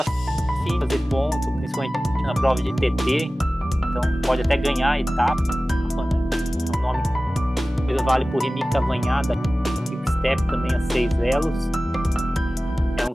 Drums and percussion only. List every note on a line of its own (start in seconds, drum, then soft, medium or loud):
0.07 kick loud
0.07 closed hi-hat medium
0.07 crash loud
0.38 kick medium
0.38 closed hi-hat medium
0.69 kick medium
0.69 closed hi-hat medium
0.90 snare loud
0.90 clap loud
0.90 closed hi-hat medium
1.11 kick loud
1.32 closed hi-hat medium
1.42 closed hi-hat medium
1.74 closed hi-hat medium
1.95 cross-stick loud
2.05 kick medium
2.05 closed hi-hat medium
2.36 kick loud
2.36 closed hi-hat medium
2.57 closed hi-hat medium
2.78 kick loud
2.99 snare loud
2.99 clap loud
2.99 closed hi-hat medium
3.09 closed hi-hat medium
3.19 closed hi-hat medium
3.40 kick loud
3.40 closed hi-hat medium
3.72 kick loud
3.72 closed hi-hat medium
4.03 kick loud
4.03 closed hi-hat medium
4.24 snare loud
4.24 clap loud
4.24 closed hi-hat medium
4.44 kick loud
4.65 closed hi-hat medium
4.76 closed hi-hat medium
5.07 closed hi-hat medium
5.28 cross-stick loud
5.38 kick medium
5.38 closed hi-hat soft
5.45 closed hi-hat medium
5.52 closed hi-hat medium
5.69 kick medium
5.69 closed hi-hat medium
5.90 closed hi-hat medium
6.11 kick loud
6.32 snare loud
6.32 clap loud
6.32 closed hi-hat medium
6.39 closed hi-hat medium
6.46 closed hi-hat medium
6.53 closed hi-hat medium
6.60 closed hi-hat medium
6.67 closed hi-hat medium
6.74 kick loud
6.74 closed hi-hat medium
7.05 kick loud
7.05 closed hi-hat medium
7.36 kick loud
7.36 closed hi-hat medium
7.57 snare loud
7.57 clap loud
7.57 closed hi-hat medium
7.78 kick loud
7.99 closed hi-hat medium
8.09 closed hi-hat medium
8.40 closed hi-hat medium
8.61 cross-stick loud
8.72 kick medium
8.72 closed hi-hat medium
9.03 kick loud
9.03 closed hi-hat medium
9.24 closed hi-hat medium
9.45 kick loud
9.65 snare loud
9.65 clap medium
9.65 closed hi-hat medium
9.76 closed hi-hat medium
9.86 closed hi-hat loud
10.07 kick loud
10.07 closed hi-hat medium
10.38 kick medium
10.38 closed hi-hat medium
10.69 kick medium
10.69 closed hi-hat medium
10.90 snare loud
10.90 clap loud
10.90 closed hi-hat medium
11.11 kick loud
11.32 closed hi-hat medium
11.42 closed hi-hat medium
11.74 closed hi-hat medium
11.94 cross-stick loud
12.05 kick medium
12.05 closed hi-hat soft
12.12 closed hi-hat medium
12.19 closed hi-hat medium
12.36 kick loud
12.36 closed hi-hat medium
12.57 closed hi-hat medium
12.78 kick loud
12.99 snare loud
12.99 clap medium
12.99 closed hi-hat medium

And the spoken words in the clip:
Affini fazer ponto, principalmente na prova de TT, então pode até ganhar a etapa, né? É um nome que vale por Remy Cavanhada, Kickstep também a seis velos. É um